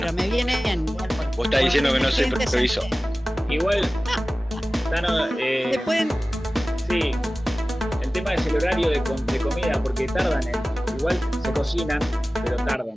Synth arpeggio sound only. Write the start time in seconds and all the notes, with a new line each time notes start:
0.19 B3
0.31 E4
0.42 B3
0.54 A3
0.65 A3
0.87 A3
0.99 A3
1.10 B3
1.22 E4
1.45 A3
1.56 E4
1.67 B3
1.78 A3
2.01 B3
2.13 E4
2.24 B3
2.36 A3
2.46 A3
2.69 A3
2.81 A3
2.92 B3
3.04 E4
3.26 A3
3.37 E4
3.49 B3
3.60 A3
3.83 B3
3.95 E4
4.06 B3
4.17 A3
4.28 A3
4.51 A3
4.63 A3
4.74 B3
4.85 E4
5.08 A3
5.19 E4
5.31 B3
5.42 A4
5.65 B3
5.76 B3
5.87 A3
5.99 A3
6.10 A3
6.33 A3
6.45 A3
6.56 B3
6.67 E4
6.90 A3
7.01 E4
7.13 B3
7.24 A3
7.47 B3
7.58 E4
7.69 B3
7.81 A3
7.92 A3
8.15 A3
8.26 A3
8.37 B3
8.49 E4
8.72 A3
8.83 E4
8.95 B3
9.06 A3
9.28 B3
9.40 E4
9.51 B3
9.63 A3
9.74 A3
9.96 A3
10.08 A3
10.19 B3
10.31 E4
10.54 A3
10.65 E4
10.76 B3
10.87 A3
11.10 B3
11.22 E4
11.33 B3
11.45 A3
11.56 A3
11.78 A3
11.90 A3
12.01 B3
12.13 E4
12.35 A3
12.46 E4
12.58 B3
12.69 A3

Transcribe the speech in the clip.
Pero me viene bien. igual, por- Vos estás diciendo que no soy previsor. igual, Tano, eh, Se pueden, Sí, el tema es el horario de, com- de comida, porque tardan en. Igual se cocinan, pero tardan.